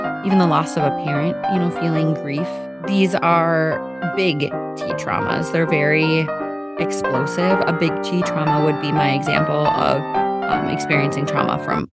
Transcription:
\new Staff \with { instrumentName = "Grand piano" } { \time 3/4 \key c \minor \tempo 4 = 154 << { f''8. aes''4~ aes''16 g''8. f''16 | d''8. g''8. f''8 d''4 | d''4 c''4 r4 | c''8. f''4~ f''16 ees''8. d''16 |
c''8. bes'16 c''2 | bes'8. ees''4~ ees''16 d''8. c''16 | bes'8. aes'16 bes'2 | \key c \dorian d''8. a''4~ a''16 g''8. f''16 |
ees''8. a''4~ a''16 g''8. f''16 | fis''4 ees''8. d''16 c''8. a'16 | } \\ { aes,,4 <c' d'>4 <f c' d'>4 | g,,4 <b g'>4 <f b g'>4 | c,4 <c' g'>4 <ees c' g'>4 | c,4 <c' g'>4 <ees c' g'>4 |
ees,4 <c' g'>4 <g c' g'>4 | g,,4 <d' g'>4 <g d' g'>4 | bes,,4 <d' g'>4 <g d' g'>4 | bes,,4 <d' g'>4 <g d' g'>4 |
ees,4 <c' g'>4 <g c' g'>4 | <d, a d' fis'>4 <ees, g c' g'>4 <d, a d' fis'>4 | } >> }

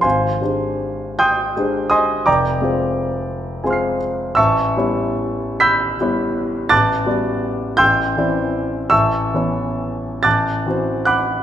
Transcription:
\new Staff \with { instrumentName = "Grand piano" } { \time 6/8 \key f \dorian \tempo 4. = 54 << { <c'' f'' aes'' c'''>4. <g'' c''' ees''' g'''>4 <ees'' aes'' c''' ees'''>8 | <d'' g'' bes'' d'''>2~ <d'' g'' bes'' d'''>8 r8 | \key a \mixolydian <e'' a'' cis''' e'''>4. <b'' e''' g''' b'''>4. | <a'' d''' fis''' a'''>4. <g'' c''' e''' g'''>4. |
<e'' a'' cis''' e'''>4. <a'' d''' fis''' a'''>4 <fis'' b'' d''' fis'''>8 | } \\ { aes,,8 <aes d' g' c''>4. <aes d' g' c''>4 | f,,8 <aes c' f' c''>4. <aes c' f' c'' aes'' c''' f''' c''''>4 | a,,8 <g b e' cis''>4. <g b e' cis''>4 | a,,8 <g b fis' d''>4 a,,8 <e c' e' d''>4 |
a,,8 <e b e' cis''>4 a,,8 <e c' fis' c''>4 | } >> }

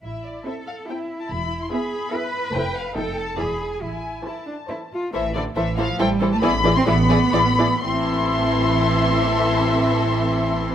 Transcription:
<<
  \new Staff \with { instrumentName = "Violin section" } { \time 3/4 \key a \minor \tempo 4 = 137 e''8 d''8 e''8 f''8 g''8. a''16 | b''8. c'''16 b''2 | g''8 f''8 g''8 a''8 b''8. gis''16 | gis''4 a''4. r8 |
e''8 d''8 e''8 f''8 g''8. a''16 | b''8. c'''16 b''2 | c'''2.~ | c'''2. | }
  \new Staff \with { instrumentName = "Violin section" } { \time 3/4 \key a \minor r4 <a' e''>4 <a' e''>4 | r4 <gis' e''>4 <gis' e''>4 | <a' c''>4 <a' ees''>4 <gis' d''>4 | r4 <a' c''>4 <a' c''>4 |
<a' c''>8 <a' c''>8 <a' c''>8 <a' c''>8 <a' c''>8 <a' c''>8 | <gis' d''>8 <gis' d''>8 <gis' d''>8 <gis' d''>8 <gis' d''>8 <gis' d''>8 | <a' e''>2.~ | <a' e''>2. | }
  \new Staff \with { instrumentName = "Cello section" } { \time 3/4 \key a \minor e'4 a'4 e'4~ | e'4 gis'4 b'4~ | b'4 a'4 gis'4 | e'4 e'8 d'8 e'8 f'8 |
e8 d8 e8 f8 g8. a16 | b8. c'16 b2 | c'2.~ | c'2. | }
  \new Staff \with { instrumentName = "Viola section" } { \time 3/4 \key a \minor r4 <c' e'>4 <c' e'>4 | r4 <b e'>4 <b e'>4 | <a e'>4 <a ees'>4 <e e'>4 | r4 <e e'>4 <e e'>4 |
<e e'>8 <e e'>8 <e e'>8 <e e'>8 <e e'>8 <e e'>8 | <e e'>8 <e e'>8 <e e'>8 <e e'>8 <e e'>8 <e e'>8 | <e e'>2.~ | <e e'>2. | }
  \new Staff \with { instrumentName = "Double bass section" } { \clef bass \time 3/4 \key a \minor a,,4 r2 | e,,4 r2 | f,,4 f,,4 e,,4 | a,,4 r2 |
a,,4 a,,4 a,,4 | a,,4 a,,4 a,,4 | a,,2.~ | a,,2. | }
>>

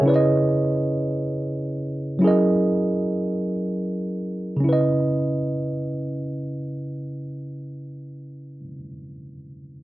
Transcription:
\new Staff \with { instrumentName = "Tine electric piano" } { \time 6/8 \key cis \dorian \tempo 4. = 46 << { <gis' cis''>16 r2 r8. | r2. | r2. | r2. | } \\ { <cis cis' e' b' d'' dis''>2. | <fis cis' e' gis' ais' dis''>2. | <cis cis' e' b' dis''>2.~ | <cis cis' e' b' dis''>2. | } >> }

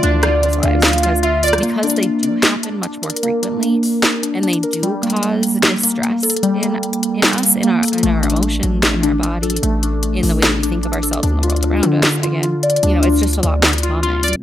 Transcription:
<<
  \new Staff \with { instrumentName = "Soft synth lead" } { \time 4/4 \key d \minor \tempo 4 = 150 d''4. f''4. e''8 d''8 | r1 | r1 | r1 |
r1 | r1 | r1 | r1 |
r1 | }
  \new Staff \with { instrumentName = "Synth keys" } { \time 4/4 \key d \minor <d' f' d''>8 f'2 f'8 f'8 d''8 | bes8 d'2 d'8 d'8 bes'8 | bes8 d'2 d'8 d'8 bes'8 | g8 bes2 bes8 bes8 a'8 |
g8 bes2 bes8 bes8 a'8 | a8 d'2 d'8 d'8 a'8 | a8 d'2 d'8 d'8 a'8 | d'8 f'2 f'8 f'8 d''8 |
d'8 f'2 f'8 f'8 d''8 | }
  \new Staff \with { instrumentName = "Analog synth pad" } { \time 4/4 \key d \minor <d a f'>1 | r1 | r1 | r1 |
r1 | r1 | r1 | r1 |
r1 | }
  \new Staff \with { instrumentName = "808-style bass" } { \clef bass \time 4/4 \key d \minor d,4. d,2~ d,8 | r1 | r1 | r1 |
r1 | a,,4. a,,2~ a,,8 | a,,4. a,,2~ a,,8 | d,4. d2~ d8 |
d,4. d,2~ d,8 | }
  \new DrumStaff \with { instrumentName = "Drums" } \drummode { \time 4/4 hh8 <hh ss>8 hh16 hh16 hh8 <hh sn>32 hh32 hh32 hh32 hh8 hh8 <hh hho>32 hh32 <hh ss>32 hh32 | \tuplet 3/2 { hh16 r16 r16 hh16 hh16 hh16 } hh8 hh8 <hh sn>8 hh8 \tuplet 3/2 { hh16 r16 r16 hh16 hh16 hh16 } | hh8 hh8 hh8 hho8 <hh sn>8 hh8 hh16 hh16 hh16 hh16 | \tuplet 3/2 { hh16 r16 r16 hh16 hh16 hh16 } hh8 hh8 <hh sn>8 hh8 \tuplet 3/2 { hh16 r16 r16 hh16 hh16 hh16 } |
hh8 hh8 hh16 hh16 hh8 <hh sn>32 hh32 hh32 hh32 hh8 hh8 <hh hho>32 hh32 hh32 hh32 | \tuplet 3/2 { hh16 r16 r16 hh16 hh16 hh16 } hh8 hh8 <hh sn>8 hh8 \tuplet 3/2 { hh16 r16 r16 hh16 hh16 hh16 } | hh8 hh8 hh8 hho8 <hh sn>8 hh8 hh16 hh16 hh16 hh16 | \tuplet 3/2 { hh16 r16 r16 hh16 hh16 hh16 } hh8 hh8 <hh sn>8 hh8 \tuplet 3/2 { hh16 r16 r16 hh16 hh16 hh16 } |
hh8 hh8 hh16 hh16 hh8 <hh sn>32 hh32 hh32 hh32 hh8 hh8 <hh hho>32 hh32 hh16 | }
>>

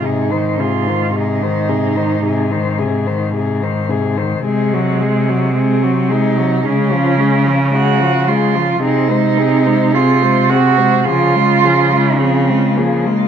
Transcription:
<<
  \new Staff \with { instrumentName = "Cello" } { \time 4/4 \key aes \major \tempo 4 = 54 aes'16 c''16 aes'16 c''16 aes'16 c''16 aes'16 c''16 aes'16 c''16 aes'16 c''16 aes'16 c''16 aes'16 c''16 | \key des \major aes'16 ges'16 aes'16 ges'16 aes'16 ges'16 aes'16 ges'16 aes'16 f'16 aes'16 f'16 aes'16 f'16 aes'16 f'16 | aes'16 c''16 aes'16 c''16 aes'16 c''16 aes'16 c''16 aes'16 f'16 aes'16 f'16 aes'16 f'16 aes'16 f'16 | }
  \new Staff \with { instrumentName = "Cello" } { \time 4/4 \key aes \major ees'8 f'8 ees'4. r4. | \key des \major aes4 c'8 ees'8 des'4 ges'8 f'8 | ees'4 f'8 ges'8 f'4 c'8 bes8 | }
  \new Staff \with { instrumentName = "Cello" } { \clef bass \time 4/4 \key aes \major c16 ees16 c16 ees16 c16 ees16 c16 ees16 c16 ees16 c16 ees16 c16 ees16 c16 ees16 | \key des \major aes16 ges16 aes16 ges16 aes16 ges16 aes16 ges16 aes16 f16 aes16 f16 aes16 f16 aes16 f16 | c'16 aes16 c'16 aes16 c'16 aes16 c'16 aes16 f16 aes16 f16 aes16 f16 aes16 f16 aes16 | }
  \new Staff \with { instrumentName = "Cello" } { \clef bass \time 4/4 \key aes \major aes,1 | \key des \major c2 des2 | c2 des2 | }
>>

